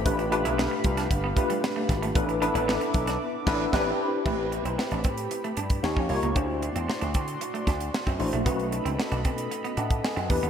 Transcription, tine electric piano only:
Already playing: A4
0.05 A3 D4 F4 G4 B4
0.31 A3 D4 F4 G4 B4
1.36 A3 D4 F4 G4 B4
2.15 B3 D4 E4 A4 B4
2.41 B3 D4 E4 A4 B4
3.46 B3 D4 E4 A4 B4
3.73 C4 D4 E4 G4 B4
4.25 A3 C4 E4 G4 B4
5.82 A#3 D#4 F4 G4 C#5
6.09 A#3 D#4 F4 G4 C#5
6.35 A3 D4 E4 F#4 C5
8.19 A3 D4 E4 F#4 C5
8.45 A3 C#4 D#4 F#4 B4
9.77 F#5
9.90 A5
10.04 G#5
10.17 F#5
10.29 B3 D4 E4 G4 B4

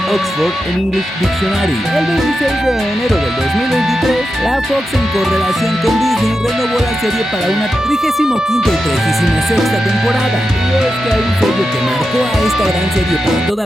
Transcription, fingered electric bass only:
0.00 F#3
0.60 C#2
1.24 E2
1.53 E2
1.84 E3
2.47 B1
3.09 E2
3.38 E2
3.69 E3
4.32 B1
4.95 E2
5.25 E2
5.56 E3
6.18 A1
6.79 D2
7.11 D2
7.40 D3
8.65 E2
8.96 A2
9.41 E2
9.57 A2
10.49 F#2
10.80 B2
11.26 F#2
11.40 B2
12.34 B1
12.64 E2
13.11 B1
13.25 E2

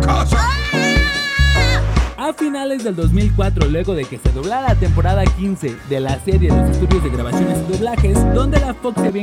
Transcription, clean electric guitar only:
Already playing: A#3 C#4 F#4
0.72 D#3 A#3 C#4 F#4
1.55 D#3 A#3 C#4 F#4
2.37 D#3 A#3 C#4 F#4
3.20 F3 G#3 C#4 F4
4.02 F3 G#3 C#4 F4
4.85 F3 G#3 C#4 F4
5.67 F3 G#3 C#4 F4
6.49 F#3 A#3 C#4 F#4
7.31 F#3 A#3 C#4 F#4
8.14 F#3 A#3 C#4 F#4
8.96 F#3 A#3 C#4 F#4

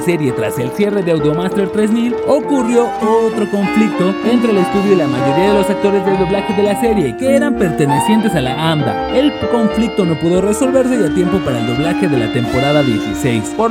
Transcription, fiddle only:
3.61 G#4
3.93 C#5
5.30 A#4
5.59 D#4
6.03 D#4
7.88 A#5
8.18 G5
8.47 F5
8.79 G5
9.08 F5
9.41 D5
9.71 F5
11.24 C#5
11.57 F5
11.86 G#5
12.17 F5
12.46 F5

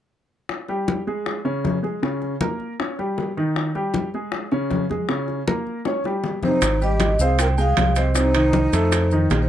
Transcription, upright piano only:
0.69 G3 G4
1.07 G#3 G#4
1.45 C#3 C#4
1.83 G#3 G#4
2.02 C#3 C#4
2.41 A#3 A#4
2.80 C#4 C#5
2.99 G3 G4
3.37 D#3 D#4
3.75 G3 G4
4.14 G#3 G#4
4.52 C#3 C#4
4.90 G#3 G#4
5.08 C#3 C#4
5.47 A#3 A#4
5.86 C#4 C#5
6.05 G3 G4
6.43 C3 C4
6.82 G3 G4
7.21 C4 C5
7.58 G#3 G5
7.97 C4 C5
8.15 C3 C4
8.35 D#3 D#4
8.73 A3 A4
9.12 D#3 D#4

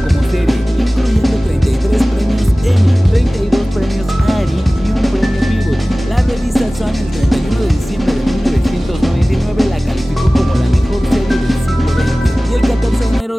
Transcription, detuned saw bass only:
0.11 A1
1.43 E1
1.63 A1
2.38 G1
2.67 F#2
3.15 F#1
4.47 C#2
4.66 F#1
5.99 F#1
6.18 D1
7.51 A1
7.70 D1
9.03 E1
9.13 C2
9.22 E1
10.54 B1
10.73 E1
12.06 E1
12.25 A1

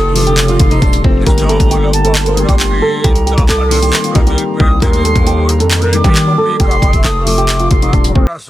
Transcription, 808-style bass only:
Already playing: F1
0.60 F1
0.82 D#1
1.04 F1
1.27 G1
1.60 G1
2.49 G1
3.04 C2
3.38 C2
3.49 C2
4.16 C2
4.60 C2
4.82 D#2
5.15 D#2
5.60 F2
6.04 D#3
6.60 F1
6.82 F1
7.04 F1
7.71 F1
7.93 D#1
8.15 F1

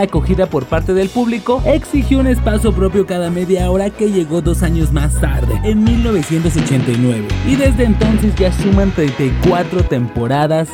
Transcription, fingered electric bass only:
0.15 B1
0.72 F#1
1.58 F#1
1.94 B1
2.66 B1
3.59 B1
4.45 B1
4.80 B1
5.52 F#1
5.87 B1
6.44 F#1
7.30 F#1
7.65 B1
8.37 B1
9.30 B1

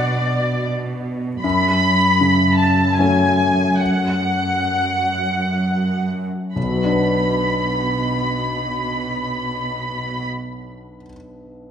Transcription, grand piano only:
Already playing: F#3 B3 D4
1.44 F#2
2.21 C#3
2.99 F#3 A3 C#4
6.56 B1
6.63 B2
6.70 F#3
6.77 B3
6.84 D4
6.91 B4

